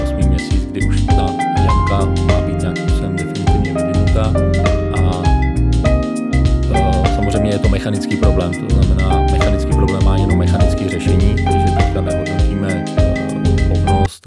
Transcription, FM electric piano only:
Already playing: D3 D#3 A#3 D4 F4 G4
1.09 C4 D#4 G4 G#4
1.56 C4 D#4 G4 G#4
1.97 C4 D#4 G4
2.02 G#3
3.47 C4 D#4 G4 G#4
3.93 C4 D#4 G4 G#4
4.34 G3 C4 D#4
4.39 G#3
5.84 A#3 C4 D#4 G4
6.31 A#3 C4 D#4 F4
6.71 D3 D#3 A#3
6.76 G4
8.21 D3 D#3 A#3 G4
8.68 D3 D#3 A#3 F4
9.10 A#3 D4 D#4 G4
9.69 D3 D#3 A#3 A5
10.17 A#3 D4 D#4 F4
10.29 A#3 D4 D#4 G4
10.59 C4 D#4 G4 G#4
11.06 C4 D#4 G4 G#4
11.46 C4 D#4 G4
11.51 G#3
12.97 C4 D#4 G4 G#4
13.44 C4 D#4 G4 G#4
13.85 C4 D#4 G4
13.90 G#3

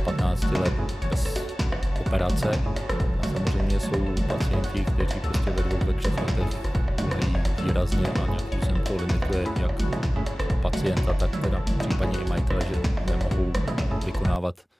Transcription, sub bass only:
0.42 F#1
0.78 F#2
1.02 F#1
1.83 F#1
2.29 F#1
2.66 F#2
2.89 F#1
3.00 E1
3.23 F#1
3.60 F#1
3.70 F#1
4.17 F#1
4.53 F#2
4.77 F#1
5.00 F#1
5.24 C#2
5.58 F#1
5.71 F#1
6.04 F#1
6.41 F#2
6.64 F#1
6.75 E1
6.98 F#1
7.35 F#1
7.45 F#1
7.92 F#1
8.28 F#2
8.52 F#1
8.75 F#1
9.22 C#2
9.33 F#2
9.79 F#1
10.16 F#2
10.39 F#1
10.50 E1
10.73 F#1
11.10 F#1
11.20 F#1
11.67 F#1
12.03 F#2
12.27 F#1
12.50 F#1
12.74 C#2
13.08 F#1
13.21 F#1
13.55 F#1
13.91 F#2
14.14 F#1
14.25 E1

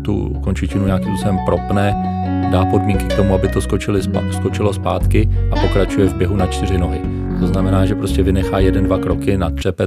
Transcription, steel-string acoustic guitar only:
Already playing: F#2 C#4 F#4
0.34 F#2
0.68 C#4 C#5
0.85 B2
1.05 A4
1.21 F#4
1.36 B2 A4
1.57 F#4
1.72 F#4
1.89 B2
2.04 F#4
2.23 B3 C#4
2.41 B2 F#4
2.94 B2 B4
3.10 C#5
3.27 D#4
3.44 B2 D#5
3.97 B2
4.14 B4
4.33 F#4
4.51 A#2
4.83 G#2
5.03 F#2
5.35 A#3
5.54 F#2 E4
5.88 C#4
6.04 F#2 E4
6.37 A#3 F#4
6.53 F#2 C#4
6.89 A#3
7.06 F#2
7.41 A#3
7.58 F#2 C#4
8.11 F#2
8.43 A#4
8.61 F#2 C#4
8.95 A#3
9.11 C#3

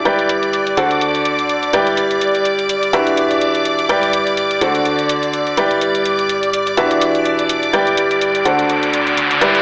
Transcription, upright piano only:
0.05 G3 E4 G4 B4 D5 G5
0.77 D3 D4 F#4 A4 C5 F#5
1.73 G3 E4 G4 B4 D5 G5
2.93 E3 D4 F#4 G4 B4 E5
3.89 G3 E4 G4 B4 D5 G5
4.61 D3 D4 F#4 A4 C5 F#5
5.57 G3 E4 G4 B4 D5 G5
6.77 E3 D4 F#4 G4 B4 E5
7.73 G3 E4 G4 B4 D5 G5
8.45 D3 D4 F#4 A4 C5 F#5
9.41 G3 E4 G4 B4 D5 G5

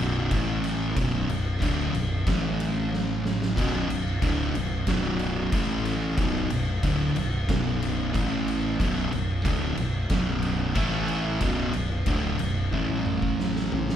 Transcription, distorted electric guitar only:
Already playing: B1 F#2 B2
0.32 A2 E3 A3
0.96 B1 F#2 B2
1.29 B1 F#2
1.60 D2 A2 D3
1.94 B1 F#2
2.26 A2 E3 A3
3.56 B1 F#2 B2
3.89 B1 F#2
4.21 D2 A2 D3
4.56 B1 F#2
4.88 B1 F#2 B2
5.52 A2 E3 A3
6.18 B1 F#2 B2
6.51 B1 F#2
6.83 D2 A2 D3
7.17 B1 F#2
7.49 B1 F#2 B2
8.13 A2 E3 A3
8.80 B1 F#2 B2
9.12 B1 F#2
9.44 D2 A2 D3
9.78 B1 F#2
10.10 B1 F#2 B2
10.75 A2 E3 A3
11.41 B1 F#2 B2
11.74 B1 F#2
12.06 D2 A2 D3
12.39 B1 F#2
12.72 A2 E3 A3

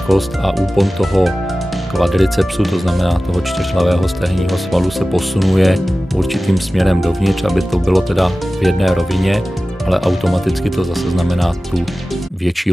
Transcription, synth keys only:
0.11 D4 F4 A#4 D5
0.68 D4 F4 A#4 D5
1.26 D4 F4 A#4 D5
1.95 D4 F4 A#4 D5
2.53 D4 F4 A#4 D5
3.11 C4 E4 G4 C5
3.80 C4 E4 G4 A4
4.38 C4 E4 G4 A#4
4.96 C4 E4 G4 C5
5.65 C4 E4 G4 C5
6.22 C4 E4 G4 C5
6.80 D4 F4 A#4
7.26 D4 F4 A#4
8.41 D4 F4 A#4
8.64 D4 F4 A#4
9.11 D4 F4 G4
10.26 D4 F4 A#4
10.49 C4 F4 G4
10.95 C4 F4 G4
12.11 C4 F4 G4

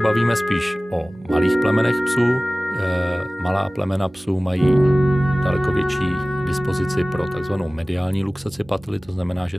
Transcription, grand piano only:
Already playing: F#2
1.29 B3 D4 F#4
4.60 F#1 C#2 F#3 A#3 C#4 F#4

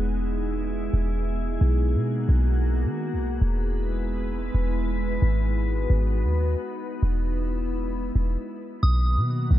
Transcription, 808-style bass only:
Already playing: E1
0.94 E1
1.61 B1
1.95 B2
2.29 B1
2.85 D#3
3.13 B1
3.42 E1
4.55 E1
5.22 G#1
5.90 G#1
6.24 D#2
7.03 E1
8.16 E1
8.83 B1
9.17 B2
9.51 B1

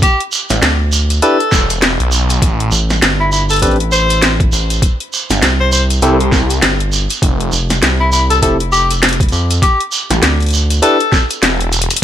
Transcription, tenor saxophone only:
0.02 G4
1.22 A4
3.20 E4
3.32 E4
3.50 A4
3.62 A4
3.92 C5
5.60 C5
5.72 C5
8.00 E4
8.12 E4
8.30 A4
8.42 A4
8.72 G4
9.62 G4
10.82 A4

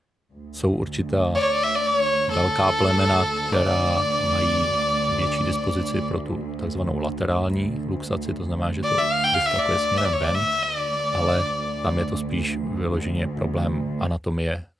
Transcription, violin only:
1.35 C#5 D5
1.42 C#5
1.50 D5
1.63 E5
1.75 D5
1.86 C#5
2.31 A4
3.53 D5
8.84 D5
8.98 E5
9.12 F5
9.24 G5
9.34 F5
9.45 E5
9.59 D5
9.97 E5
10.05 D5
10.13 C#5
10.24 D5
10.34 E5
10.63 D5

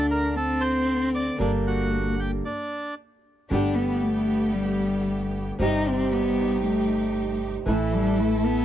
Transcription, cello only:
Already playing: D4
0.36 C4
1.38 A#3
3.51 D4
3.75 B3
4.02 A3
4.53 G3
5.61 D#4
5.89 C4
6.12 B3
6.63 A3
7.68 E3
7.94 G3
8.20 A3
8.45 B3

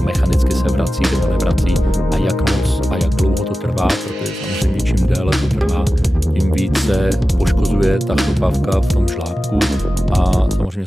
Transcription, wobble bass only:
0.15 C2
0.98 C2
1.23 G#1
1.58 D#1
2.40 C2
3.83 C2
4.62 A#1
5.26 C#2
5.87 D#2
6.69 C#2
6.94 A#1
7.29 F1
8.12 C#2
9.55 C#2
9.80 F1
10.33 G#1

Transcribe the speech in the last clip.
mechanicky se vrací nebo nevrací a jak moc a jak dlouho to trvá, protože samozřejmě čím déle to trvá, tím více poškozuje ta chrupavka mhm. v tom žlábku a samozřejmě